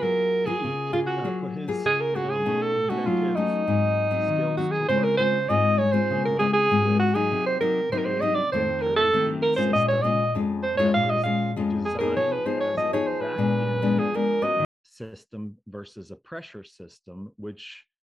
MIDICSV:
0, 0, Header, 1, 3, 480
1, 0, Start_track
1, 0, Tempo, 607287
1, 16, Time_signature, 4, 2, 24, 8
1, 11579, End_track
2, 0, Start_track
2, 0, Title_t, "Alto saxophone"
2, 0, Program_c, 0, 65
2, 19, Note_on_c, 0, 70, 96
2, 363, Note_on_c, 0, 68, 79
2, 374, Note_off_c, 0, 70, 0
2, 730, Note_off_c, 0, 68, 0
2, 734, Note_on_c, 0, 65, 70
2, 789, Note_off_c, 0, 65, 0
2, 843, Note_on_c, 0, 66, 66
2, 1097, Note_off_c, 0, 66, 0
2, 1468, Note_on_c, 0, 68, 94
2, 1585, Note_on_c, 0, 70, 84
2, 1596, Note_off_c, 0, 68, 0
2, 1699, Note_on_c, 0, 66, 84
2, 1711, Note_off_c, 0, 70, 0
2, 1812, Note_on_c, 0, 68, 92
2, 1824, Note_off_c, 0, 66, 0
2, 2071, Note_on_c, 0, 69, 92
2, 2083, Note_off_c, 0, 68, 0
2, 2286, Note_on_c, 0, 66, 80
2, 2297, Note_off_c, 0, 69, 0
2, 2420, Note_on_c, 0, 65, 81
2, 2431, Note_off_c, 0, 66, 0
2, 2651, Note_on_c, 0, 63, 84
2, 2662, Note_off_c, 0, 65, 0
2, 3606, Note_off_c, 0, 63, 0
2, 3611, Note_on_c, 0, 66, 76
2, 3723, Note_on_c, 0, 68, 78
2, 3735, Note_off_c, 0, 66, 0
2, 3851, Note_off_c, 0, 68, 0
2, 3857, Note_on_c, 0, 72, 98
2, 3980, Note_on_c, 0, 70, 90
2, 3992, Note_off_c, 0, 72, 0
2, 4082, Note_off_c, 0, 70, 0
2, 4086, Note_on_c, 0, 72, 98
2, 4337, Note_on_c, 0, 75, 99
2, 4349, Note_off_c, 0, 72, 0
2, 4568, Note_on_c, 0, 73, 88
2, 4580, Note_off_c, 0, 75, 0
2, 4678, Note_on_c, 0, 72, 91
2, 4690, Note_off_c, 0, 73, 0
2, 4929, Note_off_c, 0, 72, 0
2, 4941, Note_on_c, 0, 70, 76
2, 5044, Note_off_c, 0, 70, 0
2, 5048, Note_on_c, 0, 68, 85
2, 5158, Note_off_c, 0, 68, 0
2, 5163, Note_on_c, 0, 68, 96
2, 5505, Note_off_c, 0, 68, 0
2, 5527, Note_on_c, 0, 66, 82
2, 5645, Note_on_c, 0, 68, 91
2, 5657, Note_off_c, 0, 66, 0
2, 5892, Note_off_c, 0, 68, 0
2, 5899, Note_on_c, 0, 72, 94
2, 6005, Note_off_c, 0, 72, 0
2, 6010, Note_on_c, 0, 70, 84
2, 6237, Note_off_c, 0, 70, 0
2, 6259, Note_on_c, 0, 72, 79
2, 6303, Note_on_c, 0, 70, 69
2, 6315, Note_off_c, 0, 72, 0
2, 6361, Note_on_c, 0, 72, 89
2, 6373, Note_off_c, 0, 70, 0
2, 6487, Note_on_c, 0, 75, 88
2, 6499, Note_off_c, 0, 72, 0
2, 6597, Note_on_c, 0, 74, 89
2, 6609, Note_off_c, 0, 75, 0
2, 6728, Note_off_c, 0, 74, 0
2, 6733, Note_on_c, 0, 72, 86
2, 6967, Note_on_c, 0, 70, 88
2, 6979, Note_off_c, 0, 72, 0
2, 7077, Note_off_c, 0, 70, 0
2, 7082, Note_on_c, 0, 69, 91
2, 7342, Note_off_c, 0, 69, 0
2, 7444, Note_on_c, 0, 70, 83
2, 7552, Note_off_c, 0, 70, 0
2, 7556, Note_on_c, 0, 72, 85
2, 7678, Note_off_c, 0, 72, 0
2, 7691, Note_on_c, 0, 75, 97
2, 7806, Note_off_c, 0, 75, 0
2, 7811, Note_on_c, 0, 73, 89
2, 7919, Note_on_c, 0, 75, 87
2, 7930, Note_off_c, 0, 73, 0
2, 8168, Note_off_c, 0, 75, 0
2, 8400, Note_on_c, 0, 72, 82
2, 8508, Note_off_c, 0, 72, 0
2, 8513, Note_on_c, 0, 73, 86
2, 8635, Note_off_c, 0, 73, 0
2, 8645, Note_on_c, 0, 77, 95
2, 8770, Note_on_c, 0, 75, 89
2, 8782, Note_off_c, 0, 77, 0
2, 8873, Note_off_c, 0, 75, 0
2, 8878, Note_on_c, 0, 77, 81
2, 9109, Note_off_c, 0, 77, 0
2, 9367, Note_on_c, 0, 68, 75
2, 9467, Note_off_c, 0, 68, 0
2, 9472, Note_on_c, 0, 70, 77
2, 9594, Note_off_c, 0, 70, 0
2, 9615, Note_on_c, 0, 73, 87
2, 9737, Note_on_c, 0, 71, 80
2, 9749, Note_off_c, 0, 73, 0
2, 9847, Note_on_c, 0, 72, 84
2, 9859, Note_off_c, 0, 71, 0
2, 9957, Note_off_c, 0, 72, 0
2, 9961, Note_on_c, 0, 73, 83
2, 10079, Note_off_c, 0, 73, 0
2, 10095, Note_on_c, 0, 75, 87
2, 10206, Note_off_c, 0, 75, 0
2, 10219, Note_on_c, 0, 73, 80
2, 10329, Note_on_c, 0, 72, 78
2, 10341, Note_off_c, 0, 73, 0
2, 10437, Note_on_c, 0, 71, 85
2, 10449, Note_off_c, 0, 72, 0
2, 11057, Note_on_c, 0, 68, 74
2, 11069, Note_off_c, 0, 71, 0
2, 11186, Note_on_c, 0, 70, 80
2, 11198, Note_off_c, 0, 68, 0
2, 11406, Note_on_c, 0, 75, 97
2, 11418, Note_off_c, 0, 70, 0
2, 11579, Note_off_c, 0, 75, 0
2, 11579, End_track
3, 0, Start_track
3, 0, Title_t, "Nylon-string guitar"
3, 0, Program_c, 1, 24
3, 0, Note_on_c, 1, 58, 62
3, 0, Note_on_c, 1, 65, 62
3, 0, Note_on_c, 1, 68, 71
3, 18, Note_on_c, 1, 54, 71
3, 332, Note_off_c, 1, 58, 0
3, 333, Note_off_c, 1, 65, 0
3, 335, Note_off_c, 1, 68, 0
3, 365, Note_on_c, 1, 58, 58
3, 372, Note_on_c, 1, 65, 61
3, 374, Note_on_c, 1, 68, 60
3, 474, Note_off_c, 1, 54, 0
3, 505, Note_on_c, 1, 49, 68
3, 693, Note_off_c, 1, 58, 0
3, 695, Note_off_c, 1, 65, 0
3, 697, Note_off_c, 1, 68, 0
3, 730, Note_on_c, 1, 58, 52
3, 736, Note_on_c, 1, 65, 56
3, 737, Note_on_c, 1, 68, 63
3, 936, Note_off_c, 1, 58, 0
3, 937, Note_off_c, 1, 65, 0
3, 939, Note_off_c, 1, 68, 0
3, 957, Note_off_c, 1, 49, 0
3, 981, Note_on_c, 1, 54, 66
3, 985, Note_on_c, 1, 58, 49
3, 986, Note_on_c, 1, 65, 54
3, 991, Note_on_c, 1, 68, 52
3, 1205, Note_off_c, 1, 58, 0
3, 1207, Note_off_c, 1, 65, 0
3, 1208, Note_off_c, 1, 68, 0
3, 1326, Note_on_c, 1, 58, 57
3, 1331, Note_on_c, 1, 65, 57
3, 1333, Note_on_c, 1, 68, 71
3, 1436, Note_off_c, 1, 54, 0
3, 1464, Note_on_c, 1, 49, 68
3, 1654, Note_off_c, 1, 58, 0
3, 1656, Note_off_c, 1, 65, 0
3, 1656, Note_off_c, 1, 68, 0
3, 1700, Note_on_c, 1, 58, 45
3, 1703, Note_on_c, 1, 65, 51
3, 1706, Note_on_c, 1, 68, 57
3, 1901, Note_off_c, 1, 58, 0
3, 1901, Note_off_c, 1, 65, 0
3, 1904, Note_off_c, 1, 68, 0
3, 1917, Note_off_c, 1, 49, 0
3, 1940, Note_on_c, 1, 47, 67
3, 1942, Note_on_c, 1, 57, 54
3, 1944, Note_on_c, 1, 61, 50
3, 1947, Note_on_c, 1, 63, 61
3, 2165, Note_off_c, 1, 57, 0
3, 2166, Note_off_c, 1, 61, 0
3, 2168, Note_off_c, 1, 63, 0
3, 2291, Note_on_c, 1, 57, 58
3, 2294, Note_on_c, 1, 61, 54
3, 2296, Note_on_c, 1, 63, 52
3, 2395, Note_off_c, 1, 47, 0
3, 2424, Note_on_c, 1, 54, 69
3, 2616, Note_off_c, 1, 57, 0
3, 2618, Note_off_c, 1, 61, 0
3, 2618, Note_off_c, 1, 63, 0
3, 2661, Note_on_c, 1, 57, 50
3, 2664, Note_on_c, 1, 61, 59
3, 2668, Note_on_c, 1, 63, 60
3, 2861, Note_off_c, 1, 57, 0
3, 2863, Note_off_c, 1, 61, 0
3, 2864, Note_off_c, 1, 63, 0
3, 2877, Note_off_c, 1, 54, 0
3, 2903, Note_on_c, 1, 44, 66
3, 2905, Note_on_c, 1, 54, 51
3, 2907, Note_on_c, 1, 60, 51
3, 2911, Note_on_c, 1, 63, 54
3, 3222, Note_off_c, 1, 54, 0
3, 3224, Note_off_c, 1, 60, 0
3, 3226, Note_off_c, 1, 63, 0
3, 3247, Note_on_c, 1, 54, 53
3, 3249, Note_on_c, 1, 60, 56
3, 3256, Note_on_c, 1, 63, 60
3, 3357, Note_off_c, 1, 44, 0
3, 3384, Note_on_c, 1, 51, 64
3, 3574, Note_off_c, 1, 54, 0
3, 3576, Note_off_c, 1, 60, 0
3, 3577, Note_off_c, 1, 63, 0
3, 3617, Note_on_c, 1, 54, 52
3, 3620, Note_on_c, 1, 60, 49
3, 3626, Note_on_c, 1, 63, 58
3, 3759, Note_off_c, 1, 54, 0
3, 3761, Note_off_c, 1, 60, 0
3, 3762, Note_off_c, 1, 63, 0
3, 3837, Note_off_c, 1, 51, 0
3, 3866, Note_on_c, 1, 49, 68
3, 3867, Note_on_c, 1, 56, 53
3, 3869, Note_on_c, 1, 60, 58
3, 3873, Note_on_c, 1, 65, 57
3, 4064, Note_off_c, 1, 56, 0
3, 4065, Note_off_c, 1, 60, 0
3, 4067, Note_off_c, 1, 65, 0
3, 4100, Note_on_c, 1, 56, 56
3, 4102, Note_on_c, 1, 60, 50
3, 4108, Note_on_c, 1, 65, 60
3, 4240, Note_off_c, 1, 56, 0
3, 4242, Note_off_c, 1, 60, 0
3, 4243, Note_off_c, 1, 65, 0
3, 4318, Note_off_c, 1, 49, 0
3, 4341, Note_on_c, 1, 44, 68
3, 4344, Note_on_c, 1, 56, 58
3, 4348, Note_on_c, 1, 60, 52
3, 4350, Note_on_c, 1, 65, 58
3, 4566, Note_off_c, 1, 56, 0
3, 4567, Note_off_c, 1, 60, 0
3, 4569, Note_off_c, 1, 65, 0
3, 4688, Note_on_c, 1, 56, 59
3, 4693, Note_on_c, 1, 60, 63
3, 4693, Note_on_c, 1, 65, 69
3, 4797, Note_off_c, 1, 44, 0
3, 4823, Note_on_c, 1, 49, 63
3, 5015, Note_off_c, 1, 56, 0
3, 5016, Note_off_c, 1, 60, 0
3, 5018, Note_off_c, 1, 65, 0
3, 5055, Note_on_c, 1, 56, 52
3, 5060, Note_on_c, 1, 60, 49
3, 5063, Note_on_c, 1, 65, 56
3, 5259, Note_off_c, 1, 56, 0
3, 5261, Note_off_c, 1, 60, 0
3, 5263, Note_off_c, 1, 65, 0
3, 5277, Note_off_c, 1, 49, 0
3, 5301, Note_on_c, 1, 44, 68
3, 5305, Note_on_c, 1, 56, 51
3, 5309, Note_on_c, 1, 60, 51
3, 5310, Note_on_c, 1, 65, 58
3, 5623, Note_off_c, 1, 56, 0
3, 5624, Note_off_c, 1, 60, 0
3, 5626, Note_off_c, 1, 65, 0
3, 5649, Note_on_c, 1, 54, 58
3, 5653, Note_on_c, 1, 58, 60
3, 5656, Note_on_c, 1, 63, 64
3, 5757, Note_off_c, 1, 44, 0
3, 5782, Note_on_c, 1, 48, 68
3, 5976, Note_off_c, 1, 54, 0
3, 5977, Note_off_c, 1, 58, 0
3, 5979, Note_off_c, 1, 63, 0
3, 6014, Note_on_c, 1, 54, 56
3, 6018, Note_on_c, 1, 58, 63
3, 6021, Note_on_c, 1, 63, 57
3, 6158, Note_off_c, 1, 54, 0
3, 6158, Note_off_c, 1, 58, 0
3, 6161, Note_off_c, 1, 63, 0
3, 6236, Note_off_c, 1, 48, 0
3, 6260, Note_on_c, 1, 48, 65
3, 6262, Note_on_c, 1, 54, 54
3, 6263, Note_on_c, 1, 58, 55
3, 6269, Note_on_c, 1, 63, 65
3, 6461, Note_off_c, 1, 54, 0
3, 6463, Note_off_c, 1, 58, 0
3, 6464, Note_off_c, 1, 63, 0
3, 6495, Note_on_c, 1, 54, 58
3, 6498, Note_on_c, 1, 58, 53
3, 6503, Note_on_c, 1, 63, 64
3, 6638, Note_off_c, 1, 54, 0
3, 6640, Note_off_c, 1, 58, 0
3, 6641, Note_off_c, 1, 63, 0
3, 6715, Note_off_c, 1, 48, 0
3, 6743, Note_on_c, 1, 51, 49
3, 6744, Note_on_c, 1, 41, 63
3, 6747, Note_on_c, 1, 57, 56
3, 6750, Note_on_c, 1, 60, 58
3, 7049, Note_off_c, 1, 51, 0
3, 7052, Note_off_c, 1, 57, 0
3, 7053, Note_off_c, 1, 60, 0
3, 7197, Note_off_c, 1, 41, 0
3, 7217, Note_on_c, 1, 48, 70
3, 7220, Note_on_c, 1, 51, 60
3, 7223, Note_on_c, 1, 57, 56
3, 7227, Note_on_c, 1, 60, 66
3, 7540, Note_off_c, 1, 51, 0
3, 7542, Note_off_c, 1, 57, 0
3, 7544, Note_off_c, 1, 60, 0
3, 7566, Note_on_c, 1, 56, 65
3, 7572, Note_on_c, 1, 61, 63
3, 7573, Note_on_c, 1, 65, 72
3, 7674, Note_off_c, 1, 48, 0
3, 7704, Note_on_c, 1, 46, 75
3, 7894, Note_off_c, 1, 56, 0
3, 7895, Note_off_c, 1, 61, 0
3, 7897, Note_off_c, 1, 65, 0
3, 7935, Note_on_c, 1, 56, 57
3, 7940, Note_on_c, 1, 61, 57
3, 7943, Note_on_c, 1, 65, 61
3, 8077, Note_off_c, 1, 56, 0
3, 8080, Note_off_c, 1, 61, 0
3, 8081, Note_off_c, 1, 65, 0
3, 8156, Note_off_c, 1, 46, 0
3, 8178, Note_on_c, 1, 41, 74
3, 8181, Note_on_c, 1, 56, 58
3, 8182, Note_on_c, 1, 61, 53
3, 8189, Note_on_c, 1, 65, 61
3, 8404, Note_off_c, 1, 56, 0
3, 8405, Note_off_c, 1, 61, 0
3, 8407, Note_off_c, 1, 65, 0
3, 8527, Note_on_c, 1, 56, 68
3, 8530, Note_on_c, 1, 61, 62
3, 8535, Note_on_c, 1, 65, 69
3, 8634, Note_off_c, 1, 41, 0
3, 8658, Note_on_c, 1, 46, 68
3, 8853, Note_off_c, 1, 56, 0
3, 8855, Note_off_c, 1, 61, 0
3, 8856, Note_off_c, 1, 65, 0
3, 8891, Note_on_c, 1, 56, 55
3, 8894, Note_on_c, 1, 61, 53
3, 8898, Note_on_c, 1, 65, 63
3, 9095, Note_off_c, 1, 56, 0
3, 9096, Note_off_c, 1, 61, 0
3, 9099, Note_off_c, 1, 65, 0
3, 9113, Note_off_c, 1, 46, 0
3, 9141, Note_on_c, 1, 41, 67
3, 9141, Note_on_c, 1, 56, 55
3, 9147, Note_on_c, 1, 61, 57
3, 9147, Note_on_c, 1, 65, 55
3, 9363, Note_off_c, 1, 56, 0
3, 9364, Note_off_c, 1, 61, 0
3, 9366, Note_off_c, 1, 65, 0
3, 9485, Note_on_c, 1, 59, 55
3, 9487, Note_on_c, 1, 63, 57
3, 9492, Note_on_c, 1, 68, 71
3, 9594, Note_off_c, 1, 41, 0
3, 9615, Note_on_c, 1, 53, 72
3, 9811, Note_off_c, 1, 59, 0
3, 9813, Note_off_c, 1, 63, 0
3, 9814, Note_off_c, 1, 68, 0
3, 9844, Note_on_c, 1, 59, 53
3, 9849, Note_on_c, 1, 63, 51
3, 9852, Note_on_c, 1, 68, 58
3, 10070, Note_off_c, 1, 53, 0
3, 10093, Note_on_c, 1, 53, 67
3, 10171, Note_off_c, 1, 59, 0
3, 10173, Note_off_c, 1, 63, 0
3, 10174, Note_off_c, 1, 68, 0
3, 10219, Note_on_c, 1, 59, 61
3, 10222, Note_on_c, 1, 63, 66
3, 10228, Note_on_c, 1, 68, 76
3, 10538, Note_off_c, 1, 59, 0
3, 10540, Note_off_c, 1, 63, 0
3, 10541, Note_off_c, 1, 68, 0
3, 10549, Note_off_c, 1, 53, 0
3, 10574, Note_on_c, 1, 46, 64
3, 10577, Note_on_c, 1, 56, 50
3, 10581, Note_on_c, 1, 59, 53
3, 10584, Note_on_c, 1, 62, 57
3, 10896, Note_off_c, 1, 56, 0
3, 10897, Note_off_c, 1, 59, 0
3, 10900, Note_off_c, 1, 62, 0
3, 10924, Note_on_c, 1, 56, 56
3, 10927, Note_on_c, 1, 59, 56
3, 10929, Note_on_c, 1, 62, 61
3, 11030, Note_off_c, 1, 46, 0
3, 11052, Note_on_c, 1, 53, 65
3, 11130, Note_off_c, 1, 56, 0
3, 11130, Note_off_c, 1, 59, 0
3, 11132, Note_off_c, 1, 62, 0
3, 11179, Note_on_c, 1, 56, 53
3, 11182, Note_on_c, 1, 59, 57
3, 11185, Note_on_c, 1, 62, 55
3, 11377, Note_off_c, 1, 56, 0
3, 11378, Note_off_c, 1, 59, 0
3, 11380, Note_off_c, 1, 62, 0
3, 11397, Note_on_c, 1, 58, 60
3, 11400, Note_on_c, 1, 61, 60
3, 11406, Note_on_c, 1, 66, 59
3, 11507, Note_off_c, 1, 53, 0
3, 11536, Note_on_c, 1, 51, 70
3, 11579, Note_off_c, 1, 51, 0
3, 11579, Note_off_c, 1, 58, 0
3, 11579, Note_off_c, 1, 61, 0
3, 11579, Note_off_c, 1, 66, 0
3, 11579, End_track
0, 0, End_of_file